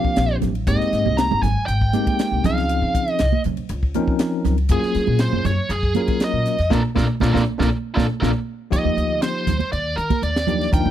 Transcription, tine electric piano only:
0.00 0.51 F3 medium
0.00 0.51 A#3 medium
0.00 0.52 C4 medium
0.00 0.52 D4 medium
0.00 0.52 G4 medium
0.67 1.47 G#3 medium
0.67 1.47 A#3 medium
0.67 1.47 C4 medium
0.67 1.47 D#4 medium
0.67 1.47 G4 medium
1.93 2.44 G#3 medium
1.93 2.44 A#3 medium
1.93 2.43 C4 medium
1.93 2.43 D#4 medium
1.93 2.44 G4 medium
2.44 3.25 F3 medium
2.44 3.24 C4 medium
2.44 3.25 C#4 medium
2.44 3.25 D#4 medium
2.44 3.25 G#4 medium
3.95 4.55 F3 medium
3.95 4.55 C4 medium
3.95 4.55 C#4 medium
3.95 4.55 D#4 medium
3.95 4.55 A#4 medium
4.70 5.50 F#3 medium
4.70 5.50 A#3 medium
4.70 5.50 C#4 medium
4.70 5.50 F4 medium
4.70 5.50 G#4 medium
5.96 6.56 F#3 medium
5.96 6.56 A#3 medium
5.96 6.56 C#4 medium
5.96 6.56 F4 medium
5.96 6.56 A#4 medium
6.70 6.79 A#3 loud
6.70 6.79 D4 loud
6.70 6.79 F4 loud
6.95 7.04 A#3 medium
6.95 7.04 D4 medium
6.95 7.04 F4 medium
7.21 7.29 A#3 medium
7.21 7.30 D4 medium
7.21 7.30 F4 medium
7.34 7.42 A#3 loud
7.34 7.42 D4 medium
7.34 7.42 F4 loud
7.58 7.67 A#3 medium
7.58 7.67 D4 medium
7.58 7.67 F4 medium
7.96 8.04 A#3 medium
7.96 8.05 D4 loud
7.96 8.05 F4 loud
8.22 8.30 A#3 medium
8.22 8.30 D4 medium
8.22 8.30 F4 medium
8.71 9.51 F3 medium
8.71 9.51 A#3 medium
8.71 9.51 D#4 medium
8.71 9.51 F4 medium
8.71 9.51 G4 medium
10.47 10.67 F3 medium
10.47 10.68 A#3 medium
10.47 10.68 D4 medium
10.47 10.68 D#4 medium
10.47 10.68 G4 medium
10.72 10.91 F3 medium
10.72 10.91 A#3 medium
10.72 10.91 D4 medium
10.72 10.91 D#4 medium
10.72 10.91 A#4 medium

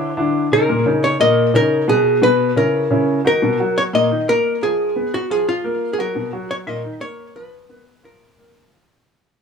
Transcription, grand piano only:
0.00 0.11 D3 medium
0.00 0.11 D4 medium
0.00 0.11 E4 medium
0.17 0.45 D3 medium
0.17 0.45 D4 medium
0.17 0.45 E4 medium
0.52 0.66 C#3 medium
0.52 0.66 C#4 medium
0.52 0.66 D#4 medium
0.69 0.83 A#2 medium
0.69 0.83 A#3 medium
0.69 0.83 A#4 medium
0.86 1.14 C#3 medium
0.86 1.14 C#4 medium
0.86 1.14 D#4 medium
1.20 1.48 A#2 medium
1.20 1.48 A#3 medium
1.20 1.48 A#4 medium
1.54 1.82 C#3 medium
1.54 1.82 C#4 medium
1.54 1.82 D#4 medium
1.88 2.16 B2 medium
1.88 2.16 B3 medium
1.88 2.16 B4 medium
2.22 2.50 B2 medium
2.22 2.50 B3 medium
2.22 2.50 B4 medium
2.56 2.84 C#3 medium
2.56 2.84 C#4 medium
2.56 2.85 E4 medium
2.90 3.19 C#3 medium
2.90 3.19 C#4 medium
2.90 3.19 E4 medium
3.25 3.39 D#3 medium
3.25 3.39 D#4 medium
3.25 3.39 F#4 medium
3.42 3.56 B2 medium
3.42 3.56 B3 medium
3.60 3.87 F#3 medium
3.60 3.88 F#4 medium
3.93 4.07 A#2 medium
3.93 4.07 A#3 medium
4.11 4.25 D#3 medium
4.11 4.25 D#4 medium
4.28 4.56 A#3 medium
4.28 4.56 A#4 medium
4.62 4.90 F3 medium
4.62 4.90 F4 medium
4.96 5.24 B3 medium
4.96 5.24 B4 medium
5.30 5.58 F3 medium
5.30 5.58 F4 medium
5.64 5.92 A#3 medium
5.64 5.92 A#4 medium
5.98 6.12 F#3 medium
5.98 6.12 F#4 medium
6.15 6.29 B2 medium
6.15 6.29 B3 medium
6.33 6.61 F#3 medium
6.33 6.61 F#4 medium
6.67 6.81 A#2 medium
6.67 6.81 A#3 medium
6.84 6.98 D#3 medium
6.84 6.98 D#4 medium
7.00 7.28 A#3 medium
7.00 7.29 A#4 medium
7.36 7.63 F3 medium
7.36 7.63 F4 medium
7.69 7.97 B3 medium
7.69 7.97 B4 medium
8.03 8.31 F3 medium
8.03 8.31 F4 medium
8.38 8.66 A#3 medium
8.38 8.66 A#4 medium
8.72 8.86 F3 medium
8.72 8.86 F4 medium

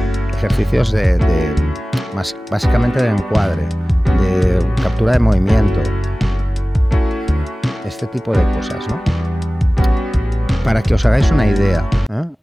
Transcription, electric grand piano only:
0.00 1.14 A3 medium
0.00 1.14 C#4 medium
0.00 1.15 E4 medium
0.00 1.15 F#4 medium
1.19 2.56 A3 medium
1.19 2.57 C#4 medium
1.19 2.57 E4 medium
1.19 2.58 F#4 medium
2.62 3.99 G3 medium
2.62 4.00 B3 medium
2.62 4.00 D4 medium
2.62 4.01 F#4 medium
4.05 5.42 G3 medium
4.05 5.43 B3 medium
4.05 5.43 C#4 medium
4.05 5.44 F#4 medium
5.47 6.85 A3 medium
5.47 6.85 C#4 medium
5.47 6.86 E4 medium
5.47 6.86 F#4 medium
6.91 8.28 A3 medium
6.91 8.28 C#4 medium
6.91 8.29 E4 medium
6.91 8.29 F#4 medium
8.33 9.70 G3 medium
8.33 9.71 B3 medium
8.33 9.71 D4 medium
8.33 9.72 F#4 medium
9.77 11.14 G3 medium
9.77 11.14 B3 medium
9.77 11.14 C#4 medium
9.77 11.15 F#4 medium
11.20 12.07 A3 medium
11.20 12.07 C#4 medium
11.20 12.07 E4 medium
11.20 12.07 F#4 medium

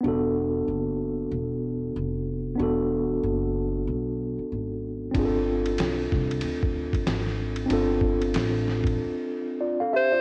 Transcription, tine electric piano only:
0.00 2.54 B3 medium
0.00 2.55 D4 medium
0.06 2.56 F#4 medium
0.06 2.57 A4 medium
2.56 5.09 B3 medium
2.56 5.10 D4 medium
2.60 5.11 F#4 medium
2.60 5.13 A4 medium
5.11 7.64 C4 medium
5.11 7.66 D4 medium
5.16 7.67 F4 medium
5.16 5.25 G#4 medium
5.25 7.71 A4 medium
7.66 10.19 C4 medium
7.66 10.21 D4 medium
7.71 9.58 F4 medium
7.71 9.59 A4 medium
9.61 9.80 F4 soft
9.61 9.79 D5 soft
9.80 9.93 A4 medium
9.80 9.93 F5 medium
9.93 10.12 G4 soft
9.93 10.12 E5 medium
10.12 10.21 F4 soft
10.12 10.21 D5 medium

